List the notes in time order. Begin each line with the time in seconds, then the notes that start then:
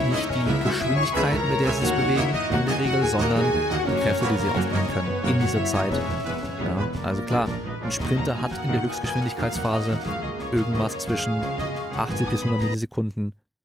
Already playing: E4 C#5 E5
0.11 C#2 B2 E3 G#3 C#4 D#4 D#5 E5
0.28 C#4 A#4 C#5, concert bass drum, snare
0.45 C#2 B3 E4 G#4 E5
0.63 C#2 B2 G#3 E4 F#4 E5 F#5
0.79 E4 G#4 E5, concert bass drum, snare
0.95 C#2 G#3 E4 C#5 C#6
1.13 C#2 B2 G#3 B3 G#4 B4 E5 B5
1.29 C#2 G#3 E4 A#4 C#5 A#5, concert bass drum, snare
1.47 C#2 E3 C#4
1.64 C#2 B2 G#3 E4 G#4 E5 G#5, snare
1.81 D#2 A#3 F#4 F#5, concert bass drum, snare
1.99 D#2 F#3 D#4, snare
2.15 D#2 A#2 D#3 A#3 E4 D#5 E5, snare
2.33 D#4 F#4 D#5, concert bass drum, snare
2.50 D#2 A#3 F#4 F#5, snare
2.66 D#2 A#2 F#3 A#3 D#4 G#4 D#5 G#5, snare
2.84 F#4 F#5, concert bass drum, snare
3.01 D#2 F#3 D#4 G#4 G#5
3.17 D#2 A#2 A#3 F#4 A#4 D#5 A#5, snare
3.34 D#2 F#3 D#4 G#4 G#5, concert bass drum, snare
3.53 D#2 D#3 A#3
3.70 D#2 A#2 F#3 A#3 D#4 F#4 D#5 F#5, snare
3.85 F#1 F#2 A#3 C#4 F#4 A#4 C#5, concert bass drum, snare
4.03 F#1 F#2 F#3 C#4
4.20 F#1 F#2 C#3 A#3 B3 B4 C#5
4.38 A#3 A#4, concert bass drum, snare
4.53 F#1 F#2 A#3 C#4 F#4 C#5
4.70 F#1 F#2 C#3 F#3 A#3 C#4 D#4 C#5 D#5
4.74 D#5
4.87 C#4 C#5, concert bass drum, snare
5.04 F#1 F#2 F#3 B3 C#4 B4
5.21 F#1 F#2 C#3 A#3 C#4 F#4 C#5
5.39 F#1 F#2 F#3 C#4 F#4 F#5, concert bass drum, snare
5.55 F#1 F#2 C#3 A#3 E4 E5
5.73 F#1 F#2 C#3 F#3 A#3 C#4 D#4 C#5 D#5, snare
5.89 E1 E2 B3 C#4 G#4 C#5 E5, concert bass drum, snare
6.07 E1 E2 G#3 E4
6.24 E1 E2 E3 G#3 B3 B4
6.41 C#4 C#5, concert bass drum, snare
6.59 E1 E2 B3 G#4
6.76 E1 E2 E3 G#3 B3 E4 B4
6.95 A#3 A#4 D5, concert bass drum, snare
7.11 A#1 A#2 A#3 F4
7.29 A#1 A#2 F3 G#3 D4 G#4 D5
7.47 A#1 A#2 A#3 D4 F4 A#4 D5, concert bass drum, snare
7.64 A#1 A#2 G#3 D4 D#4 B4 D#5
7.81 A#1 A#2 F3 G#3 A#3 F4 C#5 D5 F5
7.98 D#2 A#2 D#3 F#3 A#3 F#4 A#4 D#5 D#6, concert bass drum, snare, crash
8.16 D#2 D#3 A#3 D#4 A#4 C#5 A#5 D#6
8.33 D#2 D#3 F#3 A#3 A#4 B4 G#5 D#6
8.51 A#4 F#5 D#6, concert bass drum, snare
8.69 D#2 D#3 F#3 A#4 D#6
8.86 A#4 B4 G#5 D#6
9.03 A#4 B4 G#5 D#6, concert bass drum, snare
9.21 A#4 F#5 D#6, snare
9.37 D#2 D#3 F#3 G#4 A#4 F5 D#6, snare
9.54 D#2 D#3 A#3 D#4 A#4 F#5 D#6, concert bass drum, snare
9.71 F#4 A#4 D#5 D#6
9.87 D#2 D#3 A#3 D#4 A#4 F#5 D#6
10.04 C#2 C#3 F3 G#3 G#4 F5 C#6, concert bass drum, snare
10.21 C#2 C#3 C#4 F4 F#4 G#4 D#5 C#6
10.39 C#2 C#3 G#3 C#4 F4 G#4 C#5 C#6, snare
10.55 G#4 A#4 F5 C#6, concert bass drum, snare
10.72 C#2 C#3 F3 G#3 F#4 G#4 D#5 C#6, snare
10.89 F4 G#4 C#5 C#6, snare
11.07 G#3 G#4 F5 C#6, concert bass drum, snare
11.25 G#4 C#6
11.41 C#2 C#3 F3 G#3 G#4 C#6, snare
11.57 C#2 C#3 C#4 F4 F#4 G#4 D#5 C#6, concert bass drum, snare
11.73 G#4 F5 C#6, snare
11.91 C#2 C#3 C#4 F4 G#4 A#4 F#5 C#6, snare
12.08 G#1 G#2 D#3 G#3 A#3 B3 G#4 B4 G#5 D#6, concert bass drum, snare
12.25 G#1 G#2 B3 D#4 G#4 F#5 D#6
12.42 G#1 G#2 A#3 B3 G#4 D#5 B5 D#6
12.58 G#4 D#5 A#5 D#6, concert bass drum, snare